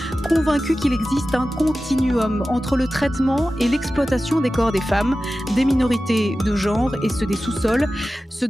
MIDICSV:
0, 0, Header, 1, 7, 480
1, 0, Start_track
1, 0, Tempo, 465116
1, 847, Time_signature, 4, 2, 24, 8
1, 8361, End_track
2, 0, Start_track
2, 0, Title_t, "Harp"
2, 0, Program_c, 0, 46
2, 12, Note_on_c, 0, 88, 83
2, 249, Note_on_c, 0, 92, 77
2, 368, Note_on_c, 0, 87, 87
2, 430, Note_off_c, 0, 88, 0
2, 610, Note_on_c, 0, 88, 74
2, 672, Note_off_c, 0, 87, 0
2, 846, Note_on_c, 0, 87, 114
2, 908, Note_off_c, 0, 88, 0
2, 1088, Note_on_c, 0, 83, 74
2, 1326, Note_on_c, 0, 85, 82
2, 1333, Note_off_c, 0, 92, 0
2, 2061, Note_off_c, 0, 87, 0
2, 2285, Note_on_c, 0, 87, 88
2, 2483, Note_off_c, 0, 83, 0
2, 2627, Note_off_c, 0, 85, 0
2, 2766, Note_on_c, 0, 88, 112
2, 2828, Note_off_c, 0, 87, 0
2, 3010, Note_on_c, 0, 90, 82
2, 3241, Note_off_c, 0, 88, 0
2, 3245, Note_on_c, 0, 88, 76
2, 3844, Note_off_c, 0, 90, 0
2, 3848, Note_on_c, 0, 90, 92
2, 4086, Note_on_c, 0, 93, 76
2, 4201, Note_off_c, 0, 88, 0
2, 4206, Note_on_c, 0, 88, 88
2, 4447, Note_on_c, 0, 85, 85
2, 4679, Note_off_c, 0, 85, 0
2, 4683, Note_on_c, 0, 85, 109
2, 4926, Note_on_c, 0, 81, 83
2, 4943, Note_off_c, 0, 90, 0
2, 5162, Note_on_c, 0, 83, 79
2, 5169, Note_off_c, 0, 93, 0
2, 5379, Note_off_c, 0, 88, 0
2, 5984, Note_off_c, 0, 85, 0
2, 6123, Note_on_c, 0, 85, 100
2, 6421, Note_off_c, 0, 81, 0
2, 6557, Note_off_c, 0, 83, 0
2, 6603, Note_on_c, 0, 87, 107
2, 6845, Note_on_c, 0, 88, 80
2, 6906, Note_off_c, 0, 87, 0
2, 7086, Note_on_c, 0, 87, 95
2, 7148, Note_off_c, 0, 88, 0
2, 7425, Note_off_c, 0, 85, 0
2, 7688, Note_on_c, 0, 88, 83
2, 7750, Note_off_c, 0, 87, 0
2, 7926, Note_on_c, 0, 92, 76
2, 8046, Note_on_c, 0, 87, 87
2, 8108, Note_off_c, 0, 88, 0
2, 8289, Note_on_c, 0, 88, 70
2, 8351, Note_off_c, 0, 87, 0
2, 8361, Note_off_c, 0, 88, 0
2, 8361, Note_off_c, 0, 92, 0
2, 8361, End_track
3, 0, Start_track
3, 0, Title_t, "Synth bell"
3, 0, Program_c, 1, 98
3, 0, Note_on_c, 1, 87, 93
3, 337, Note_off_c, 1, 87, 0
3, 366, Note_on_c, 1, 90, 87
3, 595, Note_off_c, 1, 90, 0
3, 607, Note_on_c, 1, 88, 79
3, 835, Note_off_c, 1, 88, 0
3, 844, Note_on_c, 1, 85, 120
3, 1765, Note_off_c, 1, 85, 0
3, 1805, Note_on_c, 1, 83, 81
3, 2258, Note_off_c, 1, 83, 0
3, 2769, Note_on_c, 1, 85, 104
3, 3927, Note_off_c, 1, 85, 0
3, 3967, Note_on_c, 1, 81, 77
3, 4195, Note_off_c, 1, 81, 0
3, 4685, Note_on_c, 1, 87, 101
3, 5605, Note_off_c, 1, 87, 0
3, 5649, Note_on_c, 1, 85, 78
3, 6100, Note_off_c, 1, 85, 0
3, 6607, Note_on_c, 1, 88, 106
3, 7526, Note_off_c, 1, 88, 0
3, 7565, Note_on_c, 1, 87, 96
3, 8017, Note_off_c, 1, 87, 0
3, 8043, Note_on_c, 1, 90, 83
3, 8273, Note_off_c, 1, 90, 0
3, 8287, Note_on_c, 1, 88, 81
3, 8361, Note_off_c, 1, 88, 0
3, 8361, End_track
4, 0, Start_track
4, 0, Title_t, "Analog synth pad"
4, 0, Program_c, 2, 89
4, 0, Note_on_c, 2, 61, 89
4, 0, Note_on_c, 2, 68, 78
4, 0, Note_on_c, 2, 73, 80
4, 0, Note_on_c, 2, 85, 98
4, 809, Note_off_c, 2, 85, 0
4, 827, Note_off_c, 2, 68, 0
4, 827, Note_off_c, 2, 73, 0
4, 847, Note_on_c, 2, 71, 80
4, 847, Note_on_c, 2, 78, 80
4, 847, Note_on_c, 2, 83, 97
4, 2728, Note_off_c, 2, 61, 0
4, 2748, Note_off_c, 2, 71, 0
4, 2748, Note_off_c, 2, 78, 0
4, 2748, Note_off_c, 2, 83, 0
4, 2766, Note_on_c, 2, 81, 81
4, 2767, Note_on_c, 2, 64, 87
4, 2767, Note_on_c, 2, 85, 98
4, 2768, Note_on_c, 2, 73, 81
4, 4668, Note_off_c, 2, 64, 0
4, 4668, Note_off_c, 2, 73, 0
4, 4687, Note_on_c, 2, 66, 89
4, 4687, Note_on_c, 2, 73, 81
4, 6569, Note_off_c, 2, 81, 0
4, 6588, Note_off_c, 2, 66, 0
4, 6588, Note_off_c, 2, 73, 0
4, 6606, Note_on_c, 2, 52, 90
4, 6606, Note_on_c, 2, 73, 79
4, 6607, Note_on_c, 2, 80, 79
4, 8361, Note_off_c, 2, 52, 0
4, 8361, Note_off_c, 2, 73, 0
4, 8361, Note_off_c, 2, 80, 0
4, 8361, Note_off_c, 2, 85, 0
4, 8361, End_track
5, 0, Start_track
5, 0, Title_t, "Tine electric piano"
5, 0, Program_c, 3, 4
5, 0, Control_c, 3, 64, 127
5, 0, Note_on_c, 3, 52, 97
5, 0, Note_on_c, 3, 56, 86
5, 0, Note_on_c, 3, 61, 91
5, 0, Note_on_c, 3, 63, 77
5, 0, Note_on_c, 3, 64, 99
5, 128, Note_off_c, 3, 52, 0
5, 361, Note_off_c, 3, 61, 0
5, 368, Note_off_c, 3, 56, 0
5, 373, Note_on_c, 3, 61, 92
5, 612, Note_on_c, 3, 56, 83
5, 843, Note_off_c, 3, 64, 0
5, 846, Note_off_c, 3, 63, 0
5, 847, Note_on_c, 3, 51, 94
5, 850, Note_off_c, 3, 56, 0
5, 850, Note_off_c, 3, 61, 0
5, 862, Control_c, 3, 64, 0
5, 1026, Control_c, 3, 64, 127
5, 1094, Note_on_c, 3, 54, 80
5, 1322, Note_on_c, 3, 59, 91
5, 1564, Note_on_c, 3, 63, 85
5, 1807, Note_on_c, 3, 75, 97
5, 2047, Note_off_c, 3, 51, 0
5, 2271, Note_off_c, 3, 59, 0
5, 2284, Note_on_c, 3, 59, 87
5, 2290, Note_off_c, 3, 54, 0
5, 2531, Note_on_c, 3, 54, 76
5, 2766, Note_off_c, 3, 59, 0
5, 2766, Note_off_c, 3, 63, 0
5, 2767, Note_off_c, 3, 75, 0
5, 2769, Note_off_c, 3, 54, 0
5, 2770, Note_on_c, 3, 52, 97
5, 2783, Control_c, 3, 64, 0
5, 2961, Control_c, 3, 64, 127
5, 3011, Note_on_c, 3, 57, 82
5, 3245, Note_on_c, 3, 61, 93
5, 3488, Note_on_c, 3, 64, 91
5, 3726, Note_on_c, 3, 76, 99
5, 3969, Note_off_c, 3, 52, 0
5, 4189, Note_off_c, 3, 61, 0
5, 4202, Note_on_c, 3, 61, 92
5, 4209, Note_off_c, 3, 57, 0
5, 4448, Note_on_c, 3, 57, 88
5, 4685, Note_off_c, 3, 61, 0
5, 4687, Note_off_c, 3, 76, 0
5, 4688, Note_off_c, 3, 57, 0
5, 4688, Note_off_c, 3, 64, 0
5, 4689, Note_on_c, 3, 54, 100
5, 4701, Control_c, 3, 64, 0
5, 4870, Control_c, 3, 64, 127
5, 4933, Note_on_c, 3, 57, 81
5, 5168, Note_on_c, 3, 61, 100
5, 5405, Note_on_c, 3, 66, 88
5, 5653, Note_on_c, 3, 78, 97
5, 5888, Note_off_c, 3, 54, 0
5, 6112, Note_off_c, 3, 61, 0
5, 6124, Note_on_c, 3, 61, 93
5, 6130, Note_off_c, 3, 57, 0
5, 6372, Note_on_c, 3, 57, 76
5, 6606, Note_off_c, 3, 61, 0
5, 6606, Note_off_c, 3, 66, 0
5, 6610, Note_off_c, 3, 57, 0
5, 6610, Note_off_c, 3, 78, 0
5, 6611, Note_on_c, 3, 52, 100
5, 6620, Control_c, 3, 64, 0
5, 6782, Control_c, 3, 64, 127
5, 6849, Note_on_c, 3, 56, 87
5, 7078, Note_on_c, 3, 61, 91
5, 7324, Note_on_c, 3, 63, 80
5, 7558, Note_on_c, 3, 64, 102
5, 7809, Note_off_c, 3, 52, 0
5, 8041, Note_off_c, 3, 61, 0
5, 8048, Note_off_c, 3, 56, 0
5, 8053, Note_on_c, 3, 61, 92
5, 8292, Note_on_c, 3, 56, 83
5, 8361, Note_off_c, 3, 56, 0
5, 8361, Note_off_c, 3, 61, 0
5, 8361, Note_off_c, 3, 63, 0
5, 8361, Note_off_c, 3, 64, 0
5, 8361, End_track
6, 0, Start_track
6, 0, Title_t, "808-style bass"
6, 0, Program_c, 4, 38
6, 0, Note_on_c, 4, 37, 105
6, 108, Note_off_c, 4, 37, 0
6, 127, Note_on_c, 4, 37, 105
6, 358, Note_off_c, 4, 37, 0
6, 367, Note_on_c, 4, 37, 106
6, 828, Note_off_c, 4, 37, 0
6, 847, Note_on_c, 4, 35, 112
6, 1193, Note_off_c, 4, 35, 0
6, 1207, Note_on_c, 4, 35, 99
6, 2014, Note_off_c, 4, 35, 0
6, 2048, Note_on_c, 4, 35, 107
6, 2527, Note_on_c, 4, 39, 98
6, 2543, Note_off_c, 4, 35, 0
6, 2647, Note_on_c, 4, 35, 102
6, 2662, Note_off_c, 4, 39, 0
6, 2761, Note_off_c, 4, 35, 0
6, 2768, Note_on_c, 4, 33, 109
6, 3113, Note_off_c, 4, 33, 0
6, 3127, Note_on_c, 4, 40, 105
6, 3473, Note_off_c, 4, 40, 0
6, 3488, Note_on_c, 4, 33, 107
6, 3948, Note_off_c, 4, 33, 0
6, 3967, Note_on_c, 4, 40, 103
6, 4198, Note_off_c, 4, 40, 0
6, 4208, Note_on_c, 4, 45, 102
6, 4668, Note_off_c, 4, 45, 0
6, 4687, Note_on_c, 4, 30, 111
6, 5033, Note_off_c, 4, 30, 0
6, 5047, Note_on_c, 4, 33, 100
6, 5854, Note_off_c, 4, 33, 0
6, 5887, Note_on_c, 4, 42, 101
6, 6579, Note_off_c, 4, 42, 0
6, 6607, Note_on_c, 4, 37, 109
6, 6953, Note_off_c, 4, 37, 0
6, 6966, Note_on_c, 4, 49, 101
6, 7312, Note_off_c, 4, 49, 0
6, 7327, Note_on_c, 4, 37, 108
6, 7788, Note_off_c, 4, 37, 0
6, 7807, Note_on_c, 4, 37, 104
6, 8038, Note_off_c, 4, 37, 0
6, 8048, Note_on_c, 4, 37, 108
6, 8361, Note_off_c, 4, 37, 0
6, 8361, End_track
7, 0, Start_track
7, 0, Title_t, "Drums"
7, 127, Note_on_c, 9, 36, 105
7, 127, Note_on_c, 9, 42, 47
7, 128, Note_on_c, 9, 37, 70
7, 187, Note_off_c, 9, 42, 0
7, 187, Note_on_c, 9, 42, 58
7, 230, Note_off_c, 9, 36, 0
7, 231, Note_off_c, 9, 37, 0
7, 247, Note_off_c, 9, 42, 0
7, 247, Note_on_c, 9, 37, 106
7, 247, Note_on_c, 9, 42, 68
7, 307, Note_off_c, 9, 42, 0
7, 307, Note_on_c, 9, 42, 80
7, 351, Note_off_c, 9, 37, 0
7, 367, Note_off_c, 9, 42, 0
7, 367, Note_on_c, 9, 36, 94
7, 367, Note_on_c, 9, 42, 80
7, 470, Note_off_c, 9, 36, 0
7, 470, Note_off_c, 9, 42, 0
7, 608, Note_on_c, 9, 46, 57
7, 711, Note_off_c, 9, 46, 0
7, 846, Note_on_c, 9, 42, 82
7, 847, Note_on_c, 9, 36, 124
7, 950, Note_off_c, 9, 36, 0
7, 950, Note_off_c, 9, 42, 0
7, 1085, Note_on_c, 9, 42, 81
7, 1188, Note_off_c, 9, 42, 0
7, 1207, Note_on_c, 9, 36, 106
7, 1310, Note_off_c, 9, 36, 0
7, 1327, Note_on_c, 9, 42, 77
7, 1430, Note_off_c, 9, 42, 0
7, 1567, Note_on_c, 9, 42, 46
7, 1647, Note_off_c, 9, 42, 0
7, 1647, Note_on_c, 9, 42, 61
7, 1727, Note_off_c, 9, 42, 0
7, 1727, Note_on_c, 9, 42, 75
7, 1805, Note_off_c, 9, 42, 0
7, 1805, Note_on_c, 9, 42, 83
7, 1808, Note_on_c, 9, 38, 123
7, 1908, Note_off_c, 9, 42, 0
7, 1911, Note_off_c, 9, 38, 0
7, 2047, Note_on_c, 9, 36, 107
7, 2048, Note_on_c, 9, 37, 71
7, 2048, Note_on_c, 9, 42, 83
7, 2151, Note_off_c, 9, 36, 0
7, 2151, Note_off_c, 9, 37, 0
7, 2151, Note_off_c, 9, 42, 0
7, 2168, Note_on_c, 9, 37, 102
7, 2271, Note_off_c, 9, 37, 0
7, 2287, Note_on_c, 9, 42, 81
7, 2390, Note_off_c, 9, 42, 0
7, 2529, Note_on_c, 9, 42, 75
7, 2632, Note_off_c, 9, 42, 0
7, 2767, Note_on_c, 9, 36, 126
7, 2767, Note_on_c, 9, 42, 82
7, 2870, Note_off_c, 9, 36, 0
7, 2870, Note_off_c, 9, 42, 0
7, 3005, Note_on_c, 9, 42, 83
7, 3108, Note_off_c, 9, 42, 0
7, 3127, Note_on_c, 9, 36, 100
7, 3230, Note_off_c, 9, 36, 0
7, 3485, Note_on_c, 9, 46, 57
7, 3488, Note_on_c, 9, 36, 93
7, 3588, Note_off_c, 9, 46, 0
7, 3591, Note_off_c, 9, 36, 0
7, 3724, Note_on_c, 9, 42, 87
7, 3727, Note_on_c, 9, 38, 126
7, 3827, Note_off_c, 9, 42, 0
7, 3830, Note_off_c, 9, 38, 0
7, 3967, Note_on_c, 9, 36, 105
7, 3967, Note_on_c, 9, 42, 76
7, 4070, Note_off_c, 9, 36, 0
7, 4070, Note_off_c, 9, 42, 0
7, 4088, Note_on_c, 9, 37, 102
7, 4191, Note_off_c, 9, 37, 0
7, 4207, Note_on_c, 9, 36, 96
7, 4207, Note_on_c, 9, 42, 80
7, 4310, Note_off_c, 9, 42, 0
7, 4311, Note_off_c, 9, 36, 0
7, 4449, Note_on_c, 9, 42, 75
7, 4552, Note_off_c, 9, 42, 0
7, 4687, Note_on_c, 9, 36, 122
7, 4687, Note_on_c, 9, 42, 84
7, 4790, Note_off_c, 9, 36, 0
7, 4790, Note_off_c, 9, 42, 0
7, 4925, Note_on_c, 9, 42, 81
7, 5028, Note_off_c, 9, 42, 0
7, 5047, Note_on_c, 9, 36, 100
7, 5150, Note_off_c, 9, 36, 0
7, 5167, Note_on_c, 9, 42, 77
7, 5271, Note_off_c, 9, 42, 0
7, 5408, Note_on_c, 9, 42, 44
7, 5487, Note_off_c, 9, 42, 0
7, 5487, Note_on_c, 9, 42, 60
7, 5567, Note_off_c, 9, 42, 0
7, 5567, Note_on_c, 9, 42, 75
7, 5645, Note_off_c, 9, 42, 0
7, 5645, Note_on_c, 9, 42, 82
7, 5648, Note_on_c, 9, 38, 127
7, 5748, Note_off_c, 9, 42, 0
7, 5751, Note_off_c, 9, 38, 0
7, 5887, Note_on_c, 9, 36, 106
7, 5888, Note_on_c, 9, 37, 72
7, 5888, Note_on_c, 9, 42, 81
7, 5991, Note_off_c, 9, 36, 0
7, 5991, Note_off_c, 9, 37, 0
7, 5991, Note_off_c, 9, 42, 0
7, 6008, Note_on_c, 9, 37, 101
7, 6111, Note_off_c, 9, 37, 0
7, 6127, Note_on_c, 9, 42, 77
7, 6230, Note_off_c, 9, 42, 0
7, 6369, Note_on_c, 9, 42, 74
7, 6472, Note_off_c, 9, 42, 0
7, 6606, Note_on_c, 9, 42, 80
7, 6607, Note_on_c, 9, 36, 127
7, 6710, Note_off_c, 9, 36, 0
7, 6710, Note_off_c, 9, 42, 0
7, 6845, Note_on_c, 9, 42, 79
7, 6948, Note_off_c, 9, 42, 0
7, 6967, Note_on_c, 9, 36, 101
7, 7070, Note_off_c, 9, 36, 0
7, 7325, Note_on_c, 9, 42, 79
7, 7327, Note_on_c, 9, 36, 91
7, 7428, Note_off_c, 9, 42, 0
7, 7431, Note_off_c, 9, 36, 0
7, 7564, Note_on_c, 9, 42, 82
7, 7566, Note_on_c, 9, 38, 127
7, 7667, Note_off_c, 9, 42, 0
7, 7670, Note_off_c, 9, 38, 0
7, 7807, Note_on_c, 9, 36, 103
7, 7807, Note_on_c, 9, 37, 69
7, 7807, Note_on_c, 9, 42, 48
7, 7867, Note_off_c, 9, 42, 0
7, 7867, Note_on_c, 9, 42, 57
7, 7910, Note_off_c, 9, 36, 0
7, 7910, Note_off_c, 9, 37, 0
7, 7927, Note_off_c, 9, 42, 0
7, 7927, Note_on_c, 9, 42, 69
7, 7928, Note_on_c, 9, 37, 101
7, 7987, Note_off_c, 9, 42, 0
7, 7987, Note_on_c, 9, 42, 79
7, 8031, Note_off_c, 9, 37, 0
7, 8047, Note_on_c, 9, 36, 91
7, 8048, Note_off_c, 9, 42, 0
7, 8048, Note_on_c, 9, 42, 77
7, 8151, Note_off_c, 9, 36, 0
7, 8151, Note_off_c, 9, 42, 0
7, 8289, Note_on_c, 9, 46, 59
7, 8361, Note_off_c, 9, 46, 0
7, 8361, End_track
0, 0, End_of_file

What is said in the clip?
convaincues qu'il existe un continuum entre le traitement et l'exploitation des corps des femmes, des minorités de genre et ceux des sous-sols, ceux